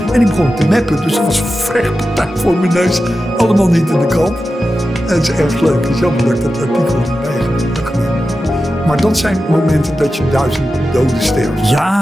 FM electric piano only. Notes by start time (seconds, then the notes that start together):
Already playing: F3 D#4 G4 G#4 D#5
0.04 G#3 D#4 A#4
0.10 B4 F#5
1.09 G#3 D#4 A#4
1.15 B4 F5
2.84 A#3 F4 G#4
2.89 C5 C#5
3.88 A#3 F4 G#4
3.94 C5 C#5
5.62 A#3 F4
5.66 G#4 C5 C#5
6.68 A#3 F4 G#4
6.73 C5 C#5
8.42 F3 D#4 G4
8.47 G#4 F5
9.47 F3 D#4 G4
9.52 G#4 D#5
11.21 G#3 D#4
11.25 A#4 B4 F#5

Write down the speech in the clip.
En die begonnen te meppen. Dus er was een vechtpartij voor mijn neus. Allemaal niet in de krant. En het is erg leuk. Het is jammer dat ik dat artikel niet bijgenomen heb. Maar dat zijn momenten dat je duizend doden sterft. Ja.